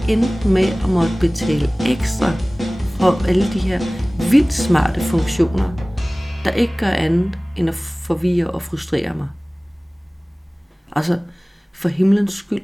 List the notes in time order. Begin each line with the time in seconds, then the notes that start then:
0.01 A2, kick, open hi-hat
0.21 A1, snare
0.41 A1, kick, open hi-hat
0.60 A1, snare
0.80 A1, kick, open hi-hat
1.00 A1, snare
1.20 A1, kick, open hi-hat
1.39 A1, snare
1.60 A1, kick, open hi-hat
1.79 A1, snare
1.99 A2, kick, open hi-hat
2.19 A1, snare
2.39 G1, kick, open hi-hat
2.59 G1, snare
2.79 G1, kick, open hi-hat
3.00 G1, snare
3.19 G2, kick, open hi-hat
3.40 G1, snare
3.58 G1, kick, open hi-hat
3.79 G1, snare
3.99 G1, kick, open hi-hat
4.19 G1, snare
4.39 D2, kick, open hi-hat
4.59 D2, snare
4.79 D2, kick, open hi-hat
4.99 D2, snare
5.18 D3, kick, snare
5.38 D2, high tom
5.57 B1, kick, mid tom
5.77 A1, floor tom
5.97 D2, kick, crash